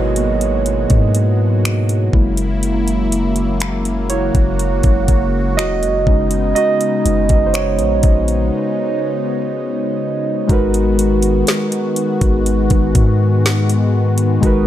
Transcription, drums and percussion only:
0.16 closed hi-hat
0.41 closed hi-hat
0.66 closed hi-hat
0.90 kick, closed hi-hat
1.15 closed hi-hat
1.65 finger snap, closed hi-hat
1.89 closed hi-hat
2.13 kick
2.37 closed hi-hat
2.63 closed hi-hat
2.88 closed hi-hat
3.12 closed hi-hat
3.36 closed hi-hat
3.60 finger snap, closed hi-hat
3.85 closed hi-hat
4.10 closed hi-hat
4.35 kick, closed hi-hat
4.59 closed hi-hat
4.83 kick, closed hi-hat
5.08 kick, closed hi-hat
5.59 finger snap, closed hi-hat
5.83 closed hi-hat
6.07 kick
6.31 closed hi-hat
6.56 closed hi-hat
6.81 closed hi-hat
7.06 closed hi-hat
7.29 kick, closed hi-hat
7.54 finger snap, closed hi-hat
7.79 closed hi-hat
8.03 kick, closed hi-hat
8.28 closed hi-hat
10.49 kick, closed hi-hat
10.74 closed hi-hat
10.99 closed hi-hat
11.22 closed hi-hat
11.47 snare, closed hi-hat
11.72 closed hi-hat
11.96 closed hi-hat
12.21 kick, closed hi-hat
12.46 closed hi-hat
12.70 kick, closed hi-hat
12.95 kick, closed hi-hat
13.46 snare, closed hi-hat
13.70 closed hi-hat
14.18 closed hi-hat
14.43 kick, closed hi-hat

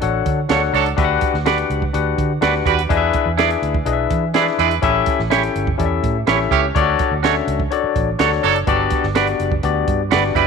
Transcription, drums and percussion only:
0.02 closed hi-hat
0.26 kick, closed hi-hat
0.49 snare, closed hi-hat
0.74 snare, open hi-hat
0.86 closed hi-hat
0.98 kick, closed hi-hat
1.21 kick, closed hi-hat
1.34 snare
1.46 snare, closed hi-hat
1.58 closed hi-hat
1.70 closed hi-hat
1.82 kick
1.94 closed hi-hat
2.18 kick, closed hi-hat
2.42 snare, closed hi-hat
2.55 snare
2.66 kick, snare, closed hi-hat
2.79 closed hi-hat
2.90 kick, closed hi-hat
3.13 kick, closed hi-hat
3.39 snare, closed hi-hat
3.51 closed hi-hat
3.63 closed hi-hat
3.75 kick
3.86 closed hi-hat
4.11 kick, closed hi-hat
4.34 snare, closed hi-hat
4.47 snare
4.59 snare, closed hi-hat
4.71 closed hi-hat
4.83 kick, closed hi-hat
5.06 kick, closed hi-hat
5.19 snare
5.31 snare, closed hi-hat
5.43 closed hi-hat
5.56 closed hi-hat
5.67 kick
5.80 kick, closed hi-hat
6.04 kick, closed hi-hat
6.27 snare, closed hi-hat
6.51 kick, snare, closed hi-hat
6.76 kick, closed hi-hat
6.99 kick, closed hi-hat
7.24 snare, closed hi-hat
7.48 closed hi-hat
7.60 kick
7.72 closed hi-hat
7.96 kick, closed hi-hat
8.19 snare, closed hi-hat
8.32 snare
8.44 snare, open hi-hat
8.56 closed hi-hat
8.67 kick, closed hi-hat
8.90 kick, closed hi-hat
9.03 snare
9.15 snare, closed hi-hat
9.27 closed hi-hat
9.40 closed hi-hat
9.52 kick
9.63 closed hi-hat
9.88 kick, closed hi-hat
10.11 snare, closed hi-hat
10.24 snare
10.35 kick, snare, closed hi-hat

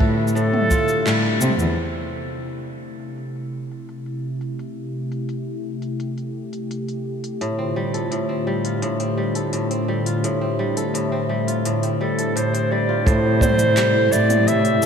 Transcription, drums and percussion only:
0.00 kick
0.28 shaker
0.37 shaker
0.53 mid tom
0.71 kick, shaker
0.88 shaker
1.07 clap, shaker
1.41 mid tom, shaker
1.59 shaker
2.30 open hi-hat
2.47 open hi-hat
3.00 open hi-hat
3.18 open hi-hat
3.36 open hi-hat
3.72 open hi-hat
3.89 open hi-hat
4.06 open hi-hat
4.41 open hi-hat
4.59 open hi-hat
5.12 open hi-hat
5.29 open hi-hat
5.82 open hi-hat
6.00 open hi-hat
6.18 open hi-hat
6.53 open hi-hat
6.71 open hi-hat
6.88 open hi-hat
7.24 open hi-hat
7.41 open hi-hat
7.94 open hi-hat
8.12 open hi-hat
8.65 open hi-hat
8.82 open hi-hat
9.00 open hi-hat
9.35 open hi-hat
9.53 open hi-hat
9.71 open hi-hat
10.06 open hi-hat
10.24 open hi-hat
10.77 open hi-hat
10.95 open hi-hat
11.48 open hi-hat
11.65 open hi-hat
11.83 open hi-hat
12.19 open hi-hat
12.37 open hi-hat
12.55 open hi-hat
13.07 kick, open hi-hat, shaker
13.41 kick, mid tom, shaker
13.59 open hi-hat, shaker
13.77 clap, open hi-hat, shaker
14.13 shaker
14.30 mid tom, open hi-hat, shaker
14.48 open hi-hat, shaker
14.65 open hi-hat
14.83 shaker

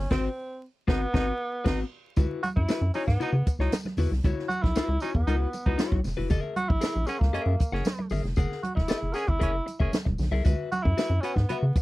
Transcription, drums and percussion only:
0.10 kick, snare, crash
0.88 kick, snare
1.14 kick, snare
1.66 kick, snare, crash
2.16 kick, closed hi-hat, tambourine, muted conga, low conga
2.43 closed hi-hat, tambourine, high conga
2.57 kick
2.69 snare, closed hi-hat, tambourine, muted conga
2.94 open hi-hat, tambourine
3.08 kick, snare
3.21 closed hi-hat, tambourine
3.47 kick, closed hi-hat, tambourine, muted conga
3.60 snare
3.72 snare, closed hi-hat, tambourine, muted conga, high conga
3.85 snare, high conga
3.97 open hi-hat, tambourine, muted conga, low conga
4.13 snare
4.24 kick, closed hi-hat, tambourine, low conga
4.39 snare
4.49 closed hi-hat, tambourine, muted conga, high conga
4.64 kick, snare
4.76 snare, closed hi-hat, tambourine, muted conga
5.00 closed hi-hat, tambourine, muted conga
5.15 kick
5.27 closed hi-hat, tambourine
5.53 closed hi-hat, tambourine, muted conga
5.66 kick
5.79 snare, closed hi-hat, tambourine, high conga
5.92 kick, high conga
6.04 snare, open hi-hat, tambourine, muted conga, low conga
6.30 kick, closed hi-hat, tambourine, muted conga, low conga
6.56 closed hi-hat, muted conga, high conga
6.70 kick
6.81 snare, closed hi-hat, tambourine
7.07 closed hi-hat, tambourine, muted conga
7.21 kick, snare
7.34 closed hi-hat
7.60 kick, closed hi-hat, tambourine, muted conga
7.75 snare
7.85 snare, closed hi-hat, tambourine, muted conga, high conga
7.99 high conga
8.10 open hi-hat, tambourine, low conga
8.26 snare
8.36 kick, closed hi-hat, tambourine, low conga
8.52 snare
8.63 closed hi-hat, muted conga, high conga
8.77 kick, snare
8.88 snare, closed hi-hat, tambourine
9.14 snare, closed hi-hat, tambourine
9.28 kick
9.41 kick, closed hi-hat, muted conga
9.68 closed hi-hat, tambourine, muted conga
9.80 kick
9.93 snare, closed hi-hat, tambourine, muted conga, high conga
10.06 kick, high conga
10.18 snare, open hi-hat, tambourine, muted conga, low conga
10.45 kick, closed hi-hat, tambourine, muted conga, low conga
10.72 closed hi-hat, tambourine, muted conga, high conga
10.85 kick
10.98 snare, closed hi-hat, tambourine, muted conga
11.23 closed hi-hat, tambourine
11.36 kick, snare
11.49 closed hi-hat, tambourine, muted conga
11.75 kick, closed hi-hat, tambourine, muted conga

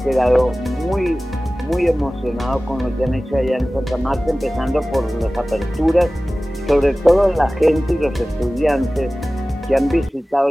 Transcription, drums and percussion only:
0.00 shaker
0.12 open hi-hat, low bongo, shaker
0.26 high bongo, shaker
0.39 kick, high bongo, shaker
0.53 shaker
0.65 cross-stick, open hi-hat, low bongo, shaker
0.80 shaker
0.92 kick, low conga, shaker
1.06 cross-stick, shaker
1.20 open hi-hat, shaker
1.33 cross-stick, low bongo, shaker
1.45 kick, high bongo, low conga, shaker
1.59 cross-stick, shaker
1.72 kick, cross-stick, open hi-hat, shaker
1.87 high bongo, shaker
2.00 kick, low conga
2.26 low bongo
2.40 cross-stick, snare, high bongo
2.53 kick, high bongo
2.79 cross-stick, low bongo
3.06 kick, low conga
3.47 low bongo
3.60 kick, high bongo, low conga
3.87 kick, cross-stick, snare
4.01 high bongo
4.14 kick, low conga, shaker
4.28 shaker
4.40 open hi-hat, low bongo, shaker
4.54 high bongo, shaker
4.67 kick, high bongo, shaker
4.82 shaker
4.93 cross-stick, open hi-hat, low bongo, shaker
5.09 shaker
5.20 kick, low conga, shaker
5.35 cross-stick, shaker
5.48 open hi-hat, shaker
5.62 cross-stick, low bongo, shaker
5.74 kick, high bongo, low conga, shaker
5.88 cross-stick, shaker
6.01 kick, cross-stick, open hi-hat, shaker
6.15 high bongo, shaker
6.28 kick, low conga, shaker
6.42 shaker
6.55 open hi-hat, low bongo, shaker
6.69 cross-stick, snare, high bongo, shaker
6.81 kick, high bongo, shaker
6.96 shaker
7.08 cross-stick, open hi-hat, low bongo, shaker
7.23 shaker
7.35 kick, low conga, shaker
7.49 shaker
7.63 open hi-hat, shaker
7.76 low bongo, shaker
7.88 kick, high bongo, low conga, shaker
8.03 shaker
8.15 kick, cross-stick, snare, open hi-hat, shaker
8.30 high bongo, shaker
8.42 kick, low conga, shaker
8.56 shaker
8.69 open hi-hat, low bongo, shaker
8.83 high bongo, shaker
8.96 kick, high bongo, shaker
9.10 shaker
9.22 cross-stick, open hi-hat, low bongo, shaker
9.37 shaker
9.49 kick, low conga, shaker
9.63 cross-stick, shaker
9.77 open hi-hat, shaker
9.90 cross-stick, low bongo, shaker
10.03 kick, high bongo, low conga, shaker

